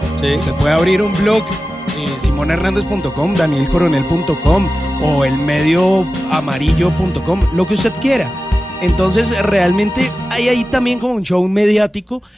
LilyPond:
<<
  \new Staff \with { instrumentName = "String section" } { \time 6/8 \key ees \mixolydian \tempo 4. = 54 << { <des'' ees'' c'''>2. | <c'' f'' bes''>2.~ | <c'' f'' bes''>2. | <bes' ees'' bes''>2.~ |
<bes' ees'' bes''>2. | } \\ { g'2.~ | g'2.~ | g'2. | g'2.~ |
g'2. | } >> }
  \new Staff \with { instrumentName = "Steel-string acoustic guitar" } { \time 6/8 \key ees \mixolydian <ees bes des' g'>16 des'16 g'16 bes16 des'16 bes16 <ees g'>16 des'16 g'16 bes16 des'16 bes16 | <c g'>16 c'16 g'16 bes16 c'16 bes16 <c g'>16 c'16 g'16 bes16 c'16 bes16 | <c g'>16 c'16 g'16 bes16 c'16 bes16 <c g'>16 c'16 g'16 bes16 c'16 bes16 | <ees g'>16 bes16 g'16 ees'16 g'16 ees'16 <ees g'>16 bes16 g'16 ees'16 g'16 ees'16 |
<ees g'>16 bes16 g'16 ees'16 g'16 ees'16 <ees g'>16 bes16 g'16 ees'16 g'16 ees'16 | }
  \new Staff \with { instrumentName = "Fingered electric bass" } { \clef bass \time 6/8 \key ees \mixolydian ees,2. | c,2. | c,2. | ees,2. |
ees,2. | }
  \new DrumStaff \with { instrumentName = "Drums" } \drummode { \time 6/8 sn8 sn16 sn16 sn8 sn16 sn16 sn8 sn16 sn16 | <hh bd>8 hh8 hh8 <hh sn>8 hh8 hh8 | <hh bd>8 hh8 hh8 sn16 sn8 sn16 sn16 sn16 | <cymc bd>8 hh8 <hh bd>8 <hh sn>8 hh8 <hh bd>8 |
<hh bd>8 hh8 hh8 <hh sn>8 hh8 hh8 | }
>>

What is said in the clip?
Usted puede abrir un blog. Eh, danielcoronel.com o el medio amarillo.com, lo que usted quiera. Entonces, realmente hay ahí también como un show mediático,